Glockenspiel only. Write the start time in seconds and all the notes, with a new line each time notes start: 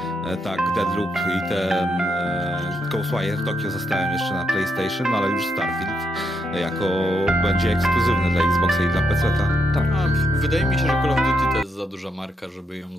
0.59 G6
1.15 F6
1.70 G6
2.26 G6
2.82 F6
3.38 G6
3.94 G6
4.49 E6
5.05 G6
5.60 G6
6.16 E6
6.72 G6
7.28 G6
7.83 F6
8.39 G6
8.94 G6
9.49 F6
10.06 G6
10.61 G6
11.17 E6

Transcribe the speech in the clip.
e, tak, Deadloop i ten Ghostwire Tokyo zostają jeszcze na PlayStation, ale już Starfield jako będzie ekskluzywny dla Xboxa i dla PC-ta. Tak. A, wydaje mi się, że Call of Duty to jest za duża marka, żeby ją